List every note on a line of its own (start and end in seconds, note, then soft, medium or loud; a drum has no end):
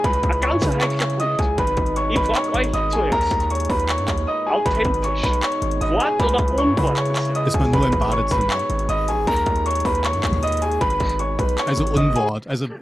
0.00 1.55 G#3 medium
0.04 0.23 C#2 loud
0.04 1.57 C#3 medium
0.04 1.57 E4 medium
0.04 0.41 B4 medium
0.04 0.41 B5 loud
0.04 kick loud
0.04 closed hi-hat medium
0.13 closed hi-hat medium
0.23 0.54 C#2 loud
0.23 kick loud
0.23 closed hi-hat medium
0.33 closed hi-hat medium
0.42 0.61 C#5 medium
0.42 0.61 C#6 medium
0.42 closed hi-hat medium
0.52 0.61 G#2 medium
0.62 1.36 C#3 loud
0.62 0.80 B4 medium
0.62 0.80 B5 medium
0.62 kick medium
0.62 open hi-hat medium
0.72 closed hi-hat medium
0.81 1.18 C#5 medium
0.81 1.17 C#6 medium
0.81 clap loud
0.81 closed hi-hat medium
0.90 closed hi-hat medium
1.00 clap loud
1.00 closed hi-hat medium
1.10 closed hi-hat medium
1.20 1.38 D#5 medium
1.20 1.37 D#6 medium
1.20 closed hi-hat medium
1.39 1.57 C#2 loud
1.39 1.57 G#4 medium
1.39 1.57 G#5 medium
1.39 kick loud
1.39 closed hi-hat medium
1.58 1.77 G#1 loud
1.58 3.10 B2 medium
1.58 4.63 G#3 medium
1.58 3.10 D#4 medium
1.58 1.95 B4 medium
1.58 1.94 B5 loud
1.58 kick loud
1.58 closed hi-hat medium
1.67 closed hi-hat medium
1.77 2.14 G#1 loud
1.77 kick loud
1.77 closed hi-hat medium
1.86 closed hi-hat medium
1.96 2.15 C#5 medium
1.96 2.14 C#6 medium
1.96 closed hi-hat medium
2.16 2.34 G#1 loud
2.16 2.34 B4 medium
2.16 2.34 B5 medium
2.16 kick medium
2.16 closed hi-hat medium
2.26 closed hi-hat medium
2.35 2.72 C#5 medium
2.35 2.71 C#6 medium
2.35 clap loud
2.35 closed hi-hat medium
2.44 closed hi-hat medium
2.54 2.73 G#1 loud
2.54 closed hi-hat medium
2.64 closed hi-hat soft
2.73 2.94 G#1 loud
2.73 2.92 D#5 medium
2.73 2.91 D#6 medium
2.73 closed hi-hat medium
2.93 3.04 A#1 loud
2.93 3.11 G#4 medium
2.93 3.11 G#5 medium
2.93 closed hi-hat medium
3.02 3.11 G#1 loud
3.12 3.30 D#2 loud
3.12 4.64 A#2 medium
3.12 4.64 D#4 medium
3.12 3.49 A#4 medium
3.12 3.48 A#5 loud
3.12 kick loud
3.12 closed hi-hat medium
3.21 closed hi-hat medium
3.31 3.68 D#2 loud
3.31 kick loud
3.31 closed hi-hat medium
3.40 closed hi-hat medium
3.50 3.69 C#5 medium
3.50 3.68 C#6 medium
3.50 closed hi-hat medium
3.55 closed hi-hat medium
3.60 closed hi-hat medium
3.65 closed hi-hat medium
3.69 4.00 D#2 loud
3.69 3.88 B4 medium
3.69 3.87 B5 medium
3.69 kick medium
3.69 open hi-hat medium
3.80 closed hi-hat medium
3.89 4.26 C#5 medium
3.89 4.25 C#6 medium
3.89 clap loud
3.89 closed hi-hat medium
3.98 4.08 G2 loud
3.98 closed hi-hat medium
4.08 4.27 D#2 loud
4.08 kick loud
4.08 clap loud
4.08 closed hi-hat medium
4.18 closed hi-hat medium
4.27 4.46 D#5 medium
4.27 4.45 D#6 medium
4.46 4.65 G#4 medium
4.46 4.64 G#5 medium
4.65 4.84 G#1 loud
4.65 6.18 B2 medium
4.65 12.29 G#3 medium
4.65 6.18 D#4 medium
4.65 5.02 B4 medium
4.65 5.02 B5 loud
4.65 kick loud
4.65 closed hi-hat medium
4.75 closed hi-hat medium
4.85 5.22 G#1 loud
4.85 kick loud
4.85 closed hi-hat medium
4.94 closed hi-hat medium
5.04 5.22 C#5 medium
5.04 5.22 C#6 medium
5.04 closed hi-hat medium
5.23 5.42 B1 loud
5.23 5.42 B4 medium
5.23 5.41 B5 medium
5.23 kick medium
5.23 closed hi-hat medium
5.33 closed hi-hat medium
5.43 5.79 C#5 medium
5.43 5.79 C#6 medium
5.43 clap loud
5.43 closed hi-hat medium
5.52 closed hi-hat medium
5.62 5.80 G#1 loud
5.62 closed hi-hat medium
5.71 closed hi-hat soft
5.81 6.00 G#1 loud
5.81 5.99 D#5 medium
5.81 5.99 D#6 medium
5.81 closed hi-hat medium
6.00 6.19 G#4 medium
6.00 6.18 G#5 medium
6.00 closed hi-hat medium
6.20 6.38 C#2 loud
6.20 7.72 C#3 medium
6.20 7.72 E4 medium
6.20 6.56 B4 medium
6.20 6.56 B5 loud
6.20 kick loud
6.20 closed hi-hat medium
6.29 closed hi-hat medium
6.38 6.69 C#2 loud
6.38 kick loud
6.38 closed hi-hat medium
6.48 closed hi-hat medium
6.58 6.76 C#5 medium
6.58 6.76 C#6 medium
6.58 closed hi-hat medium
6.68 6.77 G#2 loud
6.77 7.51 C#3 loud
6.77 6.96 B4 medium
6.77 6.95 B5 medium
6.77 kick medium
6.77 open hi-hat medium
6.87 closed hi-hat medium
6.96 7.33 C#5 medium
6.96 7.33 C#6 medium
6.96 clap loud
6.96 closed hi-hat medium
7.06 closed hi-hat medium
7.16 clap loud
7.16 closed hi-hat medium
7.25 closed hi-hat medium
7.35 7.53 D#5 medium
7.35 7.53 D#6 medium
7.35 closed hi-hat medium
7.54 7.73 C#2 loud
7.54 7.73 G#4 medium
7.54 7.72 G#5 medium
7.54 kick loud
7.54 closed hi-hat medium
7.73 7.92 G#1 loud
7.73 9.26 B2 medium
7.73 12.29 D#4 medium
7.73 8.10 B4 medium
7.73 8.10 B5 loud
7.73 kick loud
7.73 closed hi-hat medium
7.83 closed hi-hat medium
7.92 8.30 G#1 loud
7.92 kick loud
7.92 closed hi-hat medium
8.02 closed hi-hat medium
8.12 8.30 C#5 medium
8.12 8.30 C#6 medium
8.12 closed hi-hat medium
8.31 8.50 G#1 loud
8.31 8.49 B4 medium
8.31 8.49 B5 medium
8.31 kick medium
8.31 closed hi-hat medium
8.41 closed hi-hat medium
8.50 8.87 C#5 medium
8.50 8.87 C#6 medium
8.50 clap loud
8.50 closed hi-hat medium
8.59 closed hi-hat medium
8.70 8.88 G#1 loud
8.70 closed hi-hat medium
8.79 closed hi-hat medium
8.89 9.10 G#1 loud
8.89 9.07 D#5 medium
8.89 9.07 D#6 medium
8.89 closed hi-hat medium
9.08 9.19 A#1 loud
9.08 9.27 G#4 medium
9.08 9.26 G#5 medium
9.08 closed hi-hat medium
9.18 9.27 G#1 loud
9.27 9.46 D#2 loud
9.27 10.80 A#2 medium
9.27 9.64 A#4 medium
9.27 9.64 A#5 loud
9.27 kick loud
9.27 closed hi-hat medium
9.36 closed hi-hat medium
9.46 9.83 D#2 loud
9.46 kick loud
9.46 closed hi-hat medium
9.56 closed hi-hat medium
9.66 9.84 C#5 medium
9.66 9.84 C#6 medium
9.66 closed hi-hat medium
9.71 closed hi-hat medium
9.75 closed hi-hat medium
9.80 closed hi-hat medium
9.85 10.15 D#2 loud
9.85 10.03 B4 medium
9.85 10.03 B5 medium
9.85 kick medium
9.85 open hi-hat medium
9.95 closed hi-hat medium
10.04 10.41 C#5 medium
10.04 10.41 C#6 medium
10.04 clap loud
10.04 closed hi-hat medium
10.13 10.23 G2 loud
10.13 closed hi-hat medium
10.23 10.79 D#2 loud
10.23 kick loud
10.23 clap loud
10.23 closed hi-hat medium
10.33 closed hi-hat soft
10.43 10.61 D#5 medium
10.43 10.61 D#6 medium
10.43 closed hi-hat medium
10.47 closed hi-hat medium
10.52 closed hi-hat medium
10.57 closed hi-hat medium
10.62 10.80 G#4 medium
10.62 10.80 G#5 medium
10.62 closed hi-hat medium
10.72 closed hi-hat soft
10.81 11.00 G#1 loud
10.81 12.29 B2 medium
10.81 11.18 B4 medium
10.81 11.17 B5 loud
10.81 kick loud
10.81 closed hi-hat medium
10.90 closed hi-hat medium
11.00 11.37 G#1 loud
11.00 kick loud
11.00 closed hi-hat medium
11.09 closed hi-hat medium
11.19 11.38 C#5 medium
11.19 11.37 C#6 medium
11.19 closed hi-hat medium
11.39 11.57 B1 loud
11.39 11.57 B4 medium
11.39 11.57 B5 medium
11.39 kick medium
11.39 closed hi-hat medium
11.49 closed hi-hat medium
11.58 11.95 C#5 medium
11.58 11.94 C#6 medium
11.58 clap loud
11.58 closed hi-hat medium
11.67 closed hi-hat medium
11.77 11.96 G#1 loud
11.77 closed hi-hat medium
11.87 closed hi-hat soft
11.96 12.15 G#1 loud
11.96 12.15 D#5 medium
11.96 12.14 D#6 medium
11.96 closed hi-hat medium
12.16 12.29 G#4 medium
12.16 12.29 G#5 medium
12.16 closed hi-hat medium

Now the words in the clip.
Ein ganz heikler Punkt. Ich frage euch zuerst. Authentisch. Wort oder Unwort des Jahres? Ist man nur im Badezimmer. Also Unwort, also